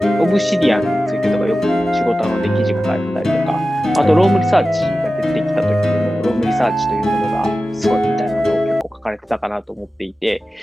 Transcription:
0.02 nylon-string guitar C3 G#3 D#4 G4, bansuri F5
0.25 bansuri D#5
0.62 nylon-string guitar G#3 D#4 G4
0.82 nylon-string guitar C3, bansuri F5
1.06 bansuri D#5
1.23 nylon-string guitar G#3 D#4 G4
1.47 bansuri D#5
1.62 nylon-string guitar F3 C4 D#4 G#4
1.68 bansuri F5
1.86 bansuri F5
2.23 nylon-string guitar F#3 C4 E4
2.27 bansuri C5
2.43 nylon-string guitar G#2
2.84 nylon-string guitar F#3 C4 E4
3.25 nylon-string guitar C#3 E3 B3 D#4, bansuri E5
3.46 bansuri G#5
3.83 nylon-string guitar E3 B3 D#4, bansuri F#5
4.03 nylon-string guitar G#2
4.23 nylon-string guitar E3 B3
4.65 bansuri E5
4.82 nylon-string guitar C#3
5.06 bansuri D#5
5.22 nylon-string guitar E3 B3 D#4
5.45 bansuri D#5
5.62 nylon-string guitar G#2
5.83 nylon-string guitar E3 B3 D#4
6.23 nylon-string guitar A3 E4
6.43 nylon-string guitar C#3, bansuri F#5
6.66 bansuri A5
7.03 nylon-string guitar A3 E4 G#4, bansuri G#5
7.24 nylon-string guitar C#3
7.44 nylon-string guitar A3 E4 G#4
7.83 nylon-string guitar A3 E4 G#4, bansuri F#5
8.03 nylon-string guitar C#3
8.28 bansuri E5
8.44 nylon-string guitar A3 E4 G#4
8.67 bansuri E5

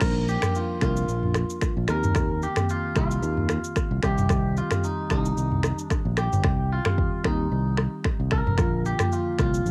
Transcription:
Already playing: clean electric guitar A#4
0.01 fingered electric bass A#1, marimba F3 A#3 D4 A#4, finger snap, kick, cross-stick, crash, shaker
0.28 clean electric guitar G4, shaker
0.42 marimba F3 A#3 D4 A#4, finger snap, cross-stick, mid tom, shaker
0.55 clean electric guitar F4, shaker
0.81 fingered electric bass C2, marimba F3 A#3 D4 A#4, clean electric guitar F4, finger snap, kick, cross-stick, shaker
0.97 shaker
1.08 fingered electric bass A#1, shaker
1.23 mid tom
1.34 finger snap, cross-stick, shaker
1.50 shaker
1.61 finger snap, kick, cross-stick, shaker
1.77 fingered electric bass A#1
1.88 fingered electric bass D#2, marimba D#3 A#3 C4 G4, clean electric guitar A#4, finger snap, cross-stick, shaker
2.04 mid tom, shaker
2.15 finger snap, kick, cross-stick, shaker
2.42 clean electric guitar G4, shaker
2.56 marimba D#3 A#3 C4 G4, finger snap, cross-stick, mid tom, shaker
2.69 clean electric guitar F4, shaker
2.95 fingered electric bass C2, marimba D#3 A#3 C4 G4, clean electric guitar F4, finger snap, kick, cross-stick, shaker
3.11 shaker
3.22 fingered electric bass D#2, shaker
3.37 mid tom
3.49 finger snap, cross-stick, shaker
3.64 shaker
3.76 finger snap, kick, cross-stick, shaker
3.91 fingered electric bass C2
4.02 fingered electric bass C2, marimba D#3 G3 C4 G4, clean electric guitar G4, finger snap, kick, cross-stick, shaker
4.18 mid tom, shaker
4.29 marimba D#3 G3 C4 G4, finger snap, kick, cross-stick, shaker
4.57 clean electric guitar F4, shaker
4.71 marimba D#3 G3 C4 G4, finger snap, cross-stick, mid tom, shaker
4.84 clean electric guitar D#4, shaker
5.10 fingered electric bass C2, marimba D#3 G3 C4 G4, clean electric guitar D#4, finger snap, kick, cross-stick, shaker
5.25 shaker
5.37 fingered electric bass C2, shaker
5.52 mid tom
5.63 finger snap, cross-stick, shaker
5.79 clean electric guitar D4, shaker
5.90 finger snap, kick, cross-stick, shaker
6.05 fingered electric bass A#1
6.17 clean electric guitar G4, finger snap, cross-stick, shaker
6.32 fingered electric bass G1, mid tom, shaker
6.44 fingered electric bass C2, finger snap, kick, cross-stick
6.72 clean electric guitar F4
6.85 marimba D#3 G3 C4 G4, finger snap, cross-stick, mid tom
6.98 kick
7.24 fingered electric bass D#2, marimba D#3 G3 C4 G4, clean electric guitar D#4, finger snap, kick, cross-stick
7.52 fingered electric bass C2
7.77 finger snap, cross-stick
8.04 finger snap, kick, cross-stick
8.20 fingered electric bass C2
8.31 clean electric guitar A#4, finger snap, kick, cross-stick
8.46 fingered electric bass F1, mid tom
8.58 fingered electric bass A#1, marimba D3 F3 A#3 F4, finger snap, kick, cross-stick, shaker
8.86 clean electric guitar G4, shaker
8.99 marimba D3 F3 A#3 F4, finger snap, cross-stick, mid tom, shaker
9.12 clean electric guitar F4, shaker
9.39 fingered electric bass C2, marimba D3 F3 A#3 F4, clean electric guitar F4, finger snap, kick, cross-stick, shaker
9.54 shaker
9.66 fingered electric bass A#1, shaker

